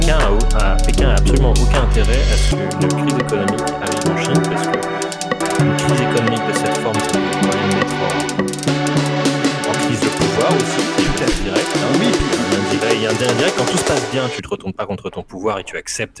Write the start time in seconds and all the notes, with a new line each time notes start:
Already playing: D1 D3 A3 D4 F#4 C#5 F#5
0.02 open hi-hat
0.21 clap, closed hi-hat
0.40 closed hi-hat
0.51 closed hi-hat
0.60 closed hi-hat
0.79 closed hi-hat
0.84 closed hi-hat
0.89 closed hi-hat
0.94 G3, closed hi-hat
0.98 G1 G3 B3 D4 F#4 D5, closed hi-hat
1.17 closed hi-hat
1.25 G3 D4 F#4 B4, closed hi-hat
1.36 closed hi-hat
1.56 open hi-hat
1.75 clap, closed hi-hat, reverse cymbal
1.94 closed hi-hat
2.04 closed hi-hat
2.14 closed hi-hat
2.33 closed hi-hat
2.38 closed hi-hat
2.43 closed hi-hat
2.47 D3, closed hi-hat
2.51 D1 D3 A3 D4 F#4 A4 C#5 F#5, closed hi-hat, riser
2.71 closed hi-hat
2.79 D1 D3 D4 F#4 A4 C#5 B5, closed hi-hat
2.90 closed hi-hat
3.00 D1 D4 F#4 A4 C#5 F#5
3.10 closed hi-hat
3.20 cross-stick
3.29 closed hi-hat
3.48 cross-stick, closed hi-hat
3.58 D2 D4 F#4 A4 C#5 F#5, closed hi-hat
3.67 closed hi-hat
3.86 D1 D4 F#4 A4 C#5 A5, closed hi-hat
3.92 closed hi-hat
3.97 closed hi-hat
4.01 E3 D4, closed hi-hat
4.06 E1 E3 G3 D4 E4 F#4 G4 B4 D5 F#5, closed hi-hat
4.25 closed hi-hat
4.33 E1 E3 D4 E4 F#4 G4 B4 D5 F#5, closed hi-hat
4.37 G4
4.44 closed hi-hat
4.54 E1 E4 G4 B4 D5 F#5
4.64 closed hi-hat
4.74 cross-stick
4.83 E1 E4 G4 B4 D5 F#5, closed hi-hat
5.02 closed hi-hat
5.12 closed hi-hat
5.21 closed hi-hat
5.31 cross-stick
5.40 E1 E4 G4 B4 D5 F#5, closed hi-hat
5.46 closed hi-hat
5.50 closed hi-hat
5.55 D3, closed hi-hat
5.59 D1 D3 A3 D4 F#4 A4 C#5 F#5, closed hi-hat
5.79 closed hi-hat
5.87 D1 D3 D4 F#4 A4 C#5 B5, closed hi-hat
5.91 C#5
5.98 closed hi-hat
6.08 D1 D4 F#4 A4 C#5 F#5
6.17 closed hi-hat
6.27 cross-stick
6.37 closed hi-hat
6.56 cross-stick, closed hi-hat
6.66 D1 D4 F#4 A4 C#5 F#5, closed hi-hat
6.75 closed hi-hat
6.94 D2 D4 F#4 A4 C#5 A5, closed hi-hat
7.00 closed hi-hat
7.05 closed hi-hat
7.09 G3, closed hi-hat
7.13 G1 D3 G3 B3 D4 F#4 G4 B4 D5 F#5, closed hi-hat
7.33 closed hi-hat
7.41 G1 G3 D4 F#4 G4 B4 F#5, closed hi-hat
7.45 B4
7.52 closed hi-hat
7.62 G1 D4 F#4 G4 B4 F#5
7.71 closed hi-hat
7.82 cross-stick
7.90 G1 D4 F#4 G4 B4 F#5, closed hi-hat
8.10 G1 D4 F#4 G4 B4 F#5, closed hi-hat
8.20 closed hi-hat
8.29 closed hi-hat
8.38 G3 D4 F#4 B4, cross-stick
8.48 closed hi-hat
8.53 closed hi-hat
8.59 closed hi-hat
8.63 D3 D4, closed hi-hat
8.67 D1 A3 D4 F#4 A4 C#5 F#5, snare, closed hi-hat
8.87 closed hi-hat
8.95 D3 D4 F#4 A4 C#5 B5, snare, closed hi-hat
9.06 closed hi-hat
9.16 D1 D4 F#4 A4 C#5 F#5
9.25 snare, open hi-hat
9.44 snare, closed hi-hat
9.64 closed hi-hat
9.74 D2 D4 F#4 A4 C#5 F#5, closed hi-hat
9.83 closed hi-hat
10.02 D2 D4 F#4 A4 C#5 A5, snare, closed hi-hat
10.07 closed hi-hat
10.12 closed hi-hat
10.17 E3 D4, closed hi-hat
10.21 E1 E3 G3 D4 E4 F#4 G4 B4 D5 F#5, snare, closed hi-hat
10.41 closed hi-hat
10.48 E1 E3 D4 E4 F#4 G4 B4 D5 F#5, closed hi-hat
10.60 closed hi-hat
10.70 E1 E4 G4 B4 D5 F#5
10.79 snare, open hi-hat
10.98 E1 E4 G4 B4 D5 F#5, snare, closed hi-hat
11.17 closed hi-hat
11.28 snare, closed hi-hat
11.37 closed hi-hat
11.56 E1 E4 G4 B4 D5 F#5, snare, closed hi-hat
11.61 closed hi-hat
11.66 closed hi-hat
11.70 D3, closed hi-hat
11.75 D1 D3 A3 D4 F#4 A4 C#5 F#5, snare
11.94 snare, closed hi-hat
12.02 D1 D3 D4 F#4 A4 C#5 B5, closed hi-hat
12.06 C#5
12.13 snare, closed hi-hat
12.23 D1 D4 F#4 A4 C#5 F#5
12.33 snare, open hi-hat
12.52 snare, closed hi-hat
12.71 snare, closed hi-hat
12.81 D4 F#4 A4 C#5 F#5, closed hi-hat
12.90 snare, closed hi-hat
13.10 D4 F#4 A4 C#5 A5, snare, closed hi-hat
13.15 closed hi-hat
13.20 closed hi-hat
13.24 G3, closed hi-hat
13.29 D3 G3 B3 D4 F#4 G4 B4 D5 F#5, snare, closed hi-hat
13.39 snare
13.48 snare, closed hi-hat
13.56 G3 D4 F#4 G4 B4 F#5, snare, closed hi-hat
13.67 snare, closed hi-hat
13.77 G1 D4 F#4 G4 B4 F#5, snare
13.87 snare, open hi-hat
13.97 snare
14.06 reverse cymbal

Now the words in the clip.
ont- a, a- Pékin a absolument aucun intérêt à ce qu'une crise économique arrive en Chine parce que une crise économique de cette forme, ça peut quand même mettre en, en, crise le pouvoir aussi, c'est direct. hein. Oui, Tu puis as un et- lien et- direct, et- il y a un lien direct. Quand tout se passe bien, tu te retournes pas contre ton pouvoir et tu acceptes